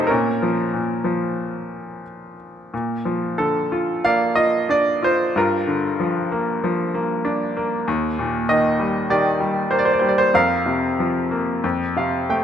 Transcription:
grand piano
Already playing: F2 C3 A3 C4 C#4 D#4 F4 A4 A#4 C5
0.07 C#4 A#4
0.11 A#2
0.43 F3
0.74 A#2
1.04 F3
2.74 A#2
3.05 F3
3.38 D3 A4
3.72 F4
4.05 A#3 D5 F5
4.36 F4 D#5
4.69 D4 D5
5.02 F4 C5
5.36 G2 F4 A#4
5.67 D3
6.00 F3
6.32 A#3
6.64 F3
6.94 A#3
7.25 D4
7.57 A#3
7.88 D#2
8.19 A#2
8.49 D#3 D#5
8.79 G3
9.10 D#3 G4 D5
9.40 G3
9.71 A#3 C5
9.79 D5
9.85 C5
9.93 D5
9.99 G3 C5
10.09 D5
10.18 C5
10.34 F2 A#4 F5
10.66 C3
11.00 F3
11.31 A#3
11.64 F2
11.96 C3 F5
12.30 A3 G5

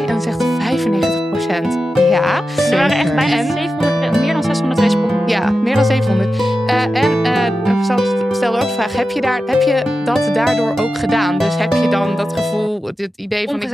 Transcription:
nylon-string guitar
Already playing: G#4
0.08 E3
0.40 B3 B4
0.72 E4
1.03 E5
1.35 G#4
1.65 B3
1.95 D3 C5
2.26 D4
2.58 D5
2.89 E5
3.21 F5
3.50 D4
3.80 E3 D5
4.13 A3 D5
4.44 E3
4.77 G#3 B4
5.09 F3
5.43 G#3
5.74 A2 C5
6.07 A3
6.39 B4
6.72 E4
7.02 E3 A4
7.35 F3 G4
7.65 G3
7.97 G4 B4
8.31 G4
8.61 E5
8.94 B4
9.24 G4
9.53 D3 C5
9.86 D4
10.16 D5
10.47 E5
10.77 F5
11.09 D4
11.40 E3 E5
11.71 B3 D5
12.04 G#4
12.37 E5

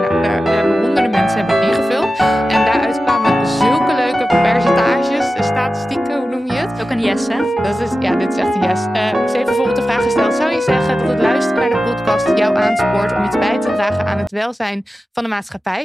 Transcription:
grand piano
Already playing: G4 B4 D5
0.10 E2
0.46 G4 B4 E5
0.63 G3 D4 E4
0.97 F#5
1.13 A1 C#5 E5 G5
1.49 G4 C#5 E5
1.68 A3 C#4 G4
2.02 A5
2.20 D2 A4 C#5 F#5
2.53 C#5 F#5 A5
2.73 C#4 D4 F#4
3.08 C#6
3.25 A1 C#3 C#5 F#5 A5
3.61 F#5 B5
3.80 C#4 D4 F#4
4.14 F#5
4.30 C#2 F3 G#4 B4 F5
4.66 F4 G#4 C#5
4.85 B3 C#4 F4
5.20 F#5
5.38 G#1 G#4 B4 F5
5.94 B3 C#4 F4
6.50 A#1
7.03 G#3 A#3 C4 C#4
7.39 A#4
7.57 F1 G#4
7.91 C4
8.08 G#3 A#3 C4 C#4 F4
8.43 G#4
8.61 G#2 F#4
9.12 G#3 B3 F#4 C#5
9.48 A#4
9.64 C#2 B4
9.98 A#4
10.15 B3 C#4 D#4 F4 C#5
10.52 B4
10.67 D#2 G3 C5
11.03 D#4
11.20 G3 C4 D#4 F4 G4
11.57 A#4
11.73 A#1 C5
12.07 C#5
12.26 G3 C4 D#4 F4 D#5
12.62 F5
12.79 B1 D#5
13.16 F#4
13.33 A3 B3 C#4 D#4 A4
13.65 D5 D#5
13.89 F#1

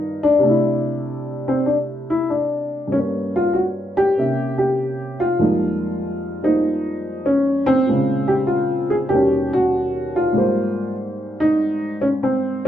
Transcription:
upright piano
Already playing: G2 D#3 D#4 F4 A#4
0.23 D4
0.39 C3 A3
0.46 D4 E4
1.48 C4
1.66 D4
2.10 E4
2.30 D4
2.87 G2
2.92 G3 A#3 C#4
2.99 C#4
3.36 F4
3.53 F#4
3.97 G4
4.17 C3 A#3 C#4 E5
4.58 G4
5.20 F4
5.39 F2 F3 G3 G#3 A#3 D#4
6.42 G3 A#3 D#4 F4 C5
7.26 C#4
7.66 C4
7.86 A#2 G#3 C4
7.91 C#3
8.28 G4
8.47 F4
8.90 G#4
9.09 D#2 B2 D#3 G4
9.14 G3 C#4
9.53 F#4
10.16 F4
10.33 G#2 G3 A#3
10.38 C5
11.40 D#4
12.01 C#4
12.23 C4

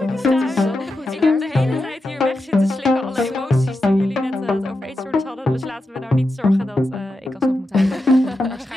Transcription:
synth arpeggio sound
Already playing: G3
0.25 C4
0.57 G3
1.23 D#4
1.55 C3
2.21 C4
2.53 G3
2.85 C4
3.18 A#3
3.51 C3
3.83 G3
4.16 C4
4.49 G3
5.14 D#4
5.46 C3
6.11 C3
6.44 G3
6.77 C3
7.42 C4
7.75 G3
8.07 C4
8.40 A#3

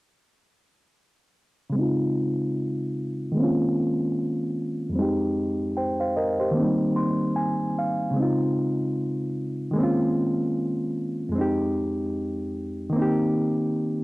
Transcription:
reed electric piano
1.70 C#3 G#3
1.75 C4 D#4
1.81 F4
3.31 D#3 G#3
3.36 A#3 C4
3.41 C#4 F4
4.89 F2 G3
4.96 G#3 C4 D#4
5.02 G4
5.77 C5 G5
6.00 C5 F5
6.16 A#4 D#5
6.40 G4 C5
6.51 D#3 A#3
6.57 C4 D#4
6.63 G3
6.96 C6
7.36 G#5
7.79 F5
8.11 C#3 G#3
8.17 C4 D#4
8.23 F4
9.71 D#3 G#3
9.76 A#3 C4
9.81 C#4 F4
11.29 F2 G#3
11.35 C4 D#4
11.41 G4
12.90 D#3 A#3
12.96 C4 D#4
13.02 G4

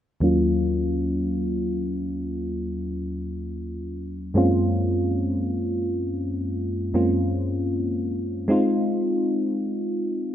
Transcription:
fm electric piano
0.20 D#2 F#3 A#3 C#4 F4
4.34 F#2 G#3 A#3 C4 C#4 F4
6.94 F#2 G#3 A#3 C4 C#4 F4
8.48 G#3 C4 D#4 F4

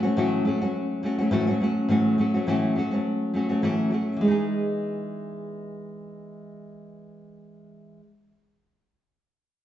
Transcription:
nylon-string guitar
0.03 F#3 A3 C#4 F#4
0.17 A2 E3 F#3 A3 C#4 F#4
0.45 F#3 A3 C#4 F#4
0.61 F#3 A3 C#4 F#4
1.03 F#3 A3 C#4 F#4
1.18 F#3 A3 C#4 F#4
1.31 A2 E3 F#3 A3 C#4 F#4
1.47 F#3 A3 C#4 F#4
1.60 F#3 A3 C#4 F#4
1.88 A2 E3 F#3 A3 C#4 F#4
2.18 F#3 A3 C#4 F#4
2.34 F#3 A3 C#4 F#4
2.47 A2 E3 F#3 A3 C#4 F#4
2.76 F#3 A3 C#4 F#4
2.91 A3 C#4 F#4
2.95 F#3
3.34 F#3 A3 C#4 F#4
3.49 F#3 A3 C#4 F#4
3.62 A2 E3 F#3 A3 C#4 F#4
3.91 F#3 A3 C#4 F#4
4.17 E3
4.21 G#3 B3
4.28 D#4 G#4

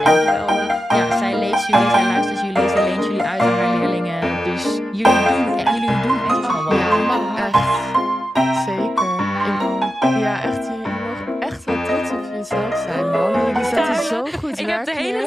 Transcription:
honky-tonk piano
0.06 D#3 A#4 D#5 G5
0.28 F5
0.48 G3 A#3 D#4 G5
0.70 F5
0.90 A#2 A#4 D#5 G5
1.11 F5
1.32 G3 A#3 D#4
1.53 G5
1.73 A#2 D5 F5 G#5
1.94 G5
2.15 G#3 A#3 D4
2.56 F2 A#4 D5 F5
2.77 D#5
2.98 G#3 A#3 D4
3.20 F5
3.40 A#2 A#4 D5 F5
3.81 G#3 A#3 D4
4.22 F2
4.64 G#3 A#3 D4
5.05 F2 C5 G5
5.26 F5
5.46 G#3 C4 F4
5.66 G#5
5.88 C2
6.09 C6
6.29 G#3 C4 F4 D#6
6.50 C#6
6.71 F2
6.92 C6
7.12 G#3 C4 F4 A#5
7.54 C2 F5 G#5 C6
7.74 A#5
7.94 G#3 C4 F4 C6
8.35 C3 E5 G5 A#5
8.56 A#5
8.77 A#3 C4 E4
8.97 C#6
9.19 G2
9.40 C6
9.60 A#3 C4 E4 A#5
9.82 G#5
10.02 C3 C5 E5 G5
10.43 A#3 C4 E4
10.85 G2
11.26 A#3 C4 E4
11.68 F2
11.89 D#5
12.09 G#3 C4 F4
12.51 C2 G#4 C5 F5
12.72 D#5
12.93 G#3 C4 F4
13.13 G#4 B4 E5
13.34 E2
13.56 F#5
13.76 G#3 B3 D4 E5
13.98 D5

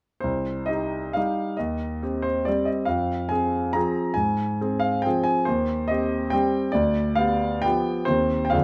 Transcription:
grand piano
0.20 C2 C5
0.66 D#4 G4 D#5
1.13 G3 D#4 G4 F5
1.57 D#2 D#5
2.03 C4 G4
2.22 C5
2.45 G3 C4 G4 D5
2.65 D#5
2.85 F2 F5
3.29 C4 G#4 G#5
3.73 F3 C4 G#4 A#5
4.14 G#2 G#5
4.61 C4 G#4
4.80 F5
5.02 F3 C4 G5
5.06 G#4
5.24 G#5
5.45 D#2 C5
5.88 C4 G4 D#5
6.30 G3 C4 G4 G5
6.72 D2 D5
7.15 B3 G4 F5
7.62 F3 B3 G4 G5
8.05 D#2 D#3 C4 G4 C5
8.45 G5
8.50 F2 D3 D4 G#4 F5

